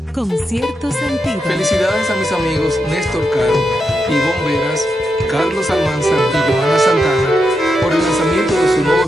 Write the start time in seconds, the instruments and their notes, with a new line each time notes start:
0.30 violin A4
0.62 violin B4
0.94 violin C5
1.09 violin D5
1.26 violin E5
1.44 violin C5
1.60 violin D5
1.90 violin C5
2.23 violin B4
2.55 violin A4
2.86 violin G#4
3.18 violin A4
3.49 violin B4
3.80 violin E5
4.11 violin C5
4.42 violin B4
4.74 violin A4
5.38 viola E4, violin B4
5.53 violin C5
5.70 viola F#4, violin D5
5.86 violin C5
6.02 viola G4, violin B4
6.18 viola A4
6.33 viola B4, violin E5
6.48 viola G4
6.64 viola A4, violin D5
6.97 viola G4, violin C5
7.27 viola F#4, violin A4
7.42 violin B4
7.59 viola E4, violin C5
7.75 violin D5
7.90 viola D#4, violin D#5
8.07 violin B4
8.21 viola E4, violin A4
8.37 violin C5
8.53 viola F#4, violin B4
8.85 violin A4, viola B4
9.02 violin C5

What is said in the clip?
con cierto sentido. Felicidades a mis amigos Néstor Caro, Ivonne Veras, Carlos Almanzar y Joana Santana por el lanzamiento de su nuevo